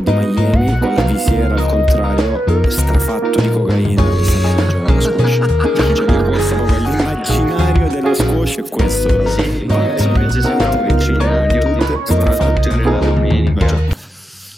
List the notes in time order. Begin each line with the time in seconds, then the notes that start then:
0.06 G#2 F#3 B3 D#4 F#4 A#4 B4 D#5, closed hi-hat
0.24 muted clean electric guitar stroke
0.37 G#2 F#3 B3 D#4 A#4, closed hi-hat
0.54 F#5, muted clean electric guitar stroke, kick
0.67 B1, muted clean electric guitar stroke, snare, closed hi-hat
0.82 B3 D#4 F#4 A#4 B4
0.97 C2 F#3 B3 D#4 A#4 F5, snare, closed hi-hat
1.14 muted clean electric guitar stroke
1.26 C#2 B3 D#4 F4 A#4, muted clean electric guitar stroke, kick, closed hi-hat
1.57 F3 B3 D#4 A#4 D#5, closed hi-hat
1.74 muted clean electric guitar stroke
1.88 muted clean electric guitar stroke, kick, closed hi-hat
2.04 B3 D#4 A#4
2.18 C#5, muted clean electric guitar stroke, snare, closed hi-hat
2.35 B4
2.46 F2 F3 B3 D#4 F4 A#4, closed hi-hat
2.64 kick
2.77 C#2 F3 B3 D#4 A#4, closed hi-hat
2.94 muted clean electric guitar stroke, kick
3.09 muted clean electric guitar stroke, closed hi-hat
3.22 A#3 B3 D#4 F4 A#4
3.38 A#2 F3 B3 D#4 A#4, snare, closed hi-hat
3.55 muted clean electric guitar stroke
3.68 G#2, muted clean electric guitar stroke, snare
3.85 floor tom
3.97 F#2 F3 A#3 D#4 F4 G#4 C#5, kick, closed hi-hat
4.15 muted clean electric guitar stroke
4.28 muted clean electric guitar stroke, kick, closed hi-hat
4.44 A#3 D#4 G#4
4.58 muted clean electric guitar stroke, snare, closed hi-hat
4.87 B1 D#3 A#3 C#4 D#4 G#4 A#4, kick, closed hi-hat
5.05 muted clean electric guitar stroke
5.18 B2 D#3 A#3 C#4 G#4, closed hi-hat
5.35 muted clean electric guitar stroke
5.49 D#2, muted clean electric guitar stroke, closed hi-hat
5.64 A#3 C#4 D#4 G#4, muted fingered electric bass stroke
5.79 C#2 D#3 A#3 C#4 G#4, snare, closed hi-hat
5.96 muted clean electric guitar stroke
6.08 F#1 A#3 D#4 F4 G#4, muted clean electric guitar stroke, kick, closed hi-hat
6.38 F3 A#3 D#4 G#4, closed hi-hat
6.55 muted clean electric guitar stroke
6.69 muted clean electric guitar stroke, kick, closed hi-hat
6.85 A#3 D#4 F#4 G#4
6.99 muted clean electric guitar stroke, snare, closed hi-hat
7.28 A#1 F3 A#3 D#4 G#4 F5, closed hi-hat
7.46 muted clean electric guitar stroke
7.58 D#2 F#3 C#4 F4 G#4, closed hi-hat
7.76 kick
7.90 muted clean electric guitar stroke, closed hi-hat
8.04 C#4 F4 F#4 G#4 F5
8.19 A#1 F#3 C#4 F4 G#4, snare, closed hi-hat
8.35 muted clean electric guitar stroke
8.49 muted clean electric guitar stroke, closed hi-hat
8.78 G#1 F#3 B3 D#4 F#4 A#4 B4, kick, closed hi-hat
9.09 muted clean electric guitar stroke, kick, closed hi-hat
9.26 B3 D#4 A#4, snare
9.39 muted clean electric guitar stroke, snare, closed hi-hat
9.68 G#2 F#3 B3 D#4 F#4 A#4 C#5 D#5, closed hi-hat
9.86 muted clean electric guitar stroke
9.99 G#2 F#3 B3 D#4 A#4, closed hi-hat
10.15 F#5, muted clean electric guitar stroke, kick
10.29 B1, muted clean electric guitar stroke, closed hi-hat
10.44 B3 D#4 F#4 A#4, muted fingered electric bass stroke
10.59 G#1 F#3 B3 D#4 A#4 F5, snare, closed hi-hat
10.76 muted clean electric guitar stroke
10.87 C#2 B3 D#4 F4 A#4, muted clean electric guitar stroke, kick, closed hi-hat
11.20 F3 B3 D#4 A#4 D#5, closed hi-hat
11.50 muted clean electric guitar stroke, kick, closed hi-hat
11.66 B3 D#4 A#4
11.79 B4, muted clean electric guitar stroke, snare, closed hi-hat
11.95 C#5
12.09 F2 F3 B3 D#4 F4 A#4 D#5, closed hi-hat
12.27 kick
12.40 C#2 F3 B3 D#4 A#4, closed hi-hat
12.57 kick
12.70 B1, muted clean electric guitar stroke, snare, closed hi-hat
12.85 B3 D#4 F4 G#4 A#4
13.00 C#2 F3 B3 D#4 A#4, snare
13.17 muted clean electric guitar stroke, high tom
13.30 D#2, muted clean electric guitar stroke, mid tom
13.47 floor tom
13.61 D#2 F#3 G#3 C#4 F4 A#4, kick, crash
13.77 muted clean electric guitar stroke, closed hi-hat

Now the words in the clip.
di Miami con la visiera al contrario, strafatto di cocaina che sta andando a giocare a squash. cioè, io questo proprio l'immaginario dello squash è questo proprio. Sì, il ragazzi invece sembra un veterinario tipo che vorrà giocare la domenica.